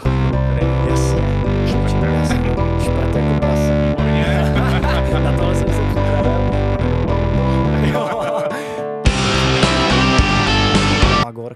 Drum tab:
CC |--------|--------|--------|--------|
SD |--------|--------|--------|--------|
BD |--------|--------|--------|--------|

CC |xxxxxxxx|
SD |--o---o-|
BD |o---o--o|